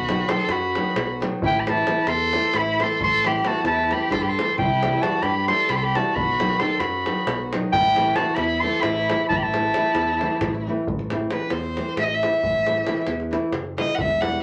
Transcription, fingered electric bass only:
0, 0, Header, 1, 2, 480
1, 0, Start_track
1, 0, Tempo, 450450
1, 1524, Time_signature, 7, 3, 24, 8
1, 8239, Tempo, 446761
1, 15432, End_track
2, 0, Start_track
2, 0, Title_t, "Fingered electric bass"
2, 0, Program_c, 0, 33
2, 0, Note_on_c, 0, 35, 90
2, 244, Note_off_c, 0, 35, 0
2, 518, Note_on_c, 0, 42, 85
2, 820, Note_off_c, 0, 42, 0
2, 1022, Note_on_c, 0, 35, 92
2, 1323, Note_off_c, 0, 35, 0
2, 1534, Note_on_c, 0, 33, 85
2, 1940, Note_off_c, 0, 33, 0
2, 2212, Note_on_c, 0, 40, 91
2, 2510, Note_off_c, 0, 40, 0
2, 2710, Note_on_c, 0, 33, 100
2, 3009, Note_off_c, 0, 33, 0
2, 3205, Note_on_c, 0, 33, 100
2, 3614, Note_off_c, 0, 33, 0
2, 3883, Note_on_c, 0, 40, 91
2, 4184, Note_off_c, 0, 40, 0
2, 4376, Note_on_c, 0, 43, 102
2, 4679, Note_off_c, 0, 43, 0
2, 4880, Note_on_c, 0, 36, 101
2, 5291, Note_off_c, 0, 36, 0
2, 5572, Note_on_c, 0, 43, 90
2, 5870, Note_off_c, 0, 43, 0
2, 6068, Note_on_c, 0, 36, 99
2, 6367, Note_off_c, 0, 36, 0
2, 6563, Note_on_c, 0, 35, 85
2, 6971, Note_off_c, 0, 35, 0
2, 7248, Note_on_c, 0, 42, 91
2, 7546, Note_off_c, 0, 42, 0
2, 7744, Note_on_c, 0, 35, 95
2, 8043, Note_off_c, 0, 35, 0
2, 8240, Note_on_c, 0, 33, 104
2, 8651, Note_off_c, 0, 33, 0
2, 8931, Note_on_c, 0, 40, 96
2, 9230, Note_off_c, 0, 40, 0
2, 9428, Note_on_c, 0, 33, 106
2, 9729, Note_off_c, 0, 33, 0
2, 9932, Note_on_c, 0, 33, 90
2, 10340, Note_off_c, 0, 33, 0
2, 10619, Note_on_c, 0, 40, 76
2, 10917, Note_off_c, 0, 40, 0
2, 11116, Note_on_c, 0, 33, 91
2, 11415, Note_off_c, 0, 33, 0
2, 11623, Note_on_c, 0, 33, 71
2, 12028, Note_off_c, 0, 33, 0
2, 12299, Note_on_c, 0, 40, 71
2, 12596, Note_off_c, 0, 40, 0
2, 12794, Note_on_c, 0, 33, 79
2, 13093, Note_off_c, 0, 33, 0
2, 13295, Note_on_c, 0, 33, 73
2, 13701, Note_off_c, 0, 33, 0
2, 13977, Note_on_c, 0, 40, 87
2, 14273, Note_off_c, 0, 40, 0
2, 14462, Note_on_c, 0, 30, 91
2, 14762, Note_off_c, 0, 30, 0
2, 14966, Note_on_c, 0, 28, 86
2, 15372, Note_off_c, 0, 28, 0
2, 15432, End_track
0, 0, End_of_file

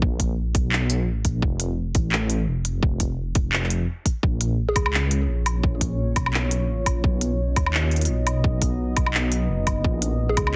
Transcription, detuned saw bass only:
0, 0, Header, 1, 2, 480
1, 0, Start_track
1, 0, Tempo, 350877
1, 27, Time_signature, 4, 2, 24, 8
1, 14434, End_track
2, 0, Start_track
2, 0, Title_t, "Detuned saw bass"
2, 0, Program_c, 0, 39
2, 27, Note_on_c, 0, 34, 90
2, 731, Note_off_c, 0, 34, 0
2, 748, Note_on_c, 0, 35, 92
2, 1418, Note_off_c, 0, 35, 0
2, 1418, Note_on_c, 0, 34, 92
2, 1691, Note_off_c, 0, 34, 0
2, 1708, Note_on_c, 0, 34, 92
2, 1931, Note_off_c, 0, 34, 0
2, 1947, Note_on_c, 0, 29, 92
2, 2651, Note_off_c, 0, 29, 0
2, 2665, Note_on_c, 0, 33, 89
2, 3370, Note_off_c, 0, 33, 0
2, 3388, Note_on_c, 0, 29, 94
2, 3851, Note_off_c, 0, 29, 0
2, 3866, Note_on_c, 0, 29, 93
2, 4570, Note_off_c, 0, 29, 0
2, 4588, Note_on_c, 0, 29, 89
2, 5291, Note_off_c, 0, 29, 0
2, 5787, Note_on_c, 0, 34, 92
2, 6491, Note_off_c, 0, 34, 0
2, 6507, Note_on_c, 0, 37, 91
2, 7211, Note_off_c, 0, 37, 0
2, 7223, Note_on_c, 0, 34, 93
2, 7689, Note_off_c, 0, 34, 0
2, 7707, Note_on_c, 0, 34, 89
2, 8411, Note_off_c, 0, 34, 0
2, 8429, Note_on_c, 0, 35, 89
2, 9099, Note_off_c, 0, 35, 0
2, 9099, Note_on_c, 0, 34, 89
2, 9372, Note_off_c, 0, 34, 0
2, 9389, Note_on_c, 0, 34, 90
2, 9612, Note_off_c, 0, 34, 0
2, 9629, Note_on_c, 0, 35, 92
2, 10332, Note_off_c, 0, 35, 0
2, 10348, Note_on_c, 0, 39, 92
2, 11051, Note_off_c, 0, 39, 0
2, 11068, Note_on_c, 0, 35, 96
2, 11531, Note_off_c, 0, 35, 0
2, 11548, Note_on_c, 0, 35, 92
2, 12251, Note_off_c, 0, 35, 0
2, 12268, Note_on_c, 0, 35, 92
2, 12971, Note_off_c, 0, 35, 0
2, 12987, Note_on_c, 0, 30, 91
2, 13451, Note_off_c, 0, 30, 0
2, 13467, Note_on_c, 0, 34, 95
2, 14171, Note_off_c, 0, 34, 0
2, 14187, Note_on_c, 0, 37, 90
2, 14434, Note_off_c, 0, 37, 0
2, 14434, End_track
0, 0, End_of_file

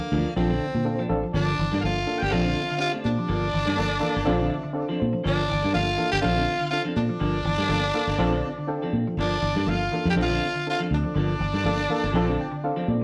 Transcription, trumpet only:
0, 0, Header, 1, 2, 480
1, 0, Start_track
1, 0, Tempo, 487805
1, 1321, Time_signature, 4, 2, 24, 8
1, 5643, Tempo, 492611
1, 12755, End_track
2, 0, Start_track
2, 0, Title_t, "Trumpet"
2, 0, Program_c, 0, 56
2, 1316, Note_on_c, 0, 74, 78
2, 1763, Note_off_c, 0, 74, 0
2, 1782, Note_on_c, 0, 77, 81
2, 2149, Note_on_c, 0, 79, 84
2, 2164, Note_off_c, 0, 77, 0
2, 2258, Note_on_c, 0, 77, 90
2, 2273, Note_off_c, 0, 79, 0
2, 2723, Note_off_c, 0, 77, 0
2, 2729, Note_on_c, 0, 77, 78
2, 2843, Note_off_c, 0, 77, 0
2, 2958, Note_on_c, 0, 74, 82
2, 4862, Note_off_c, 0, 74, 0
2, 5180, Note_on_c, 0, 74, 79
2, 5621, Note_off_c, 0, 74, 0
2, 5651, Note_on_c, 0, 77, 87
2, 5994, Note_off_c, 0, 77, 0
2, 6036, Note_on_c, 0, 79, 84
2, 6080, Note_off_c, 0, 79, 0
2, 6134, Note_on_c, 0, 77, 89
2, 6575, Note_off_c, 0, 77, 0
2, 6603, Note_on_c, 0, 77, 76
2, 6711, Note_off_c, 0, 77, 0
2, 6847, Note_on_c, 0, 74, 81
2, 8726, Note_off_c, 0, 74, 0
2, 9003, Note_on_c, 0, 74, 81
2, 9491, Note_on_c, 0, 77, 83
2, 9506, Note_off_c, 0, 74, 0
2, 9860, Note_off_c, 0, 77, 0
2, 9899, Note_on_c, 0, 79, 80
2, 9938, Note_off_c, 0, 79, 0
2, 10016, Note_on_c, 0, 77, 89
2, 10439, Note_off_c, 0, 77, 0
2, 10504, Note_on_c, 0, 77, 73
2, 10599, Note_off_c, 0, 77, 0
2, 10737, Note_on_c, 0, 74, 76
2, 12591, Note_off_c, 0, 74, 0
2, 12755, End_track
0, 0, End_of_file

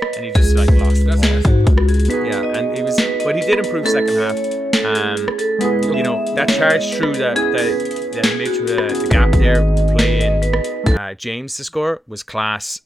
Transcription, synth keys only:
0, 0, Header, 1, 2, 480
1, 0, Start_track
1, 0, Tempo, 437956
1, 387, Time_signature, 4, 2, 24, 8
1, 12022, End_track
2, 0, Start_track
2, 0, Title_t, "Synth keys"
2, 0, Program_c, 0, 88
2, 2278, Note_on_c, 0, 59, 68
2, 2298, Note_on_c, 0, 63, 66
2, 2318, Note_on_c, 0, 66, 63
2, 2337, Note_on_c, 0, 68, 80
2, 2520, Control_c, 0, 64, 127
2, 4174, Note_off_c, 0, 59, 0
2, 4184, Note_off_c, 0, 63, 0
2, 4194, Note_off_c, 0, 66, 0
2, 4196, Note_on_c, 0, 57, 70
2, 4204, Note_off_c, 0, 68, 0
2, 4216, Note_on_c, 0, 61, 61
2, 4236, Note_on_c, 0, 64, 62
2, 4242, Control_c, 0, 64, 0
2, 4439, Control_c, 0, 64, 127
2, 6093, Note_off_c, 0, 57, 0
2, 6103, Note_off_c, 0, 61, 0
2, 6113, Note_off_c, 0, 64, 0
2, 6121, Note_on_c, 0, 56, 73
2, 6140, Note_on_c, 0, 59, 69
2, 6160, Control_c, 0, 64, 0
2, 6161, Note_on_c, 0, 64, 62
2, 6180, Note_on_c, 0, 68, 80
2, 6375, Control_c, 0, 64, 127
2, 8015, Note_off_c, 0, 56, 0
2, 8019, Note_off_c, 0, 59, 0
2, 8033, Note_on_c, 0, 59, 67
2, 8035, Note_off_c, 0, 64, 0
2, 8046, Note_off_c, 0, 68, 0
2, 8053, Note_on_c, 0, 61, 68
2, 8072, Note_on_c, 0, 64, 63
2, 8081, Control_c, 0, 64, 0
2, 8092, Note_on_c, 0, 68, 78
2, 8244, Control_c, 0, 64, 127
2, 9696, Note_off_c, 0, 59, 0
2, 9706, Note_off_c, 0, 61, 0
2, 9716, Note_off_c, 0, 64, 0
2, 9726, Note_off_c, 0, 68, 0
2, 9739, Note_on_c, 0, 59, 53
2, 9749, Note_on_c, 0, 61, 49
2, 9759, Note_on_c, 0, 64, 49
2, 9769, Note_on_c, 0, 68, 61
2, 9945, Note_off_c, 0, 59, 0
2, 9958, Note_on_c, 0, 59, 68
2, 9977, Note_on_c, 0, 63, 64
2, 9988, Note_off_c, 0, 61, 0
2, 9993, Note_off_c, 0, 64, 0
2, 9998, Note_off_c, 0, 68, 0
2, 9998, Note_on_c, 0, 66, 63
2, 10003, Control_c, 0, 64, 0
2, 10017, Note_on_c, 0, 68, 81
2, 10164, Control_c, 0, 64, 127
2, 11854, Note_off_c, 0, 59, 0
2, 11864, Note_off_c, 0, 63, 0
2, 11874, Note_off_c, 0, 66, 0
2, 11875, Note_on_c, 0, 57, 70
2, 11884, Note_off_c, 0, 68, 0
2, 11895, Note_on_c, 0, 61, 59
2, 11915, Note_on_c, 0, 64, 66
2, 11923, Control_c, 0, 64, 0
2, 12022, Note_off_c, 0, 57, 0
2, 12022, Note_off_c, 0, 61, 0
2, 12022, Note_off_c, 0, 64, 0
2, 12022, End_track
0, 0, End_of_file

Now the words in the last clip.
and he just like lost But the that's ball. classic Pogba, you know. Yeah, and it was, but he did improve second half. Um, Look- you know that charge through that that that he made through the, the gap there to play in uh, James to score was class.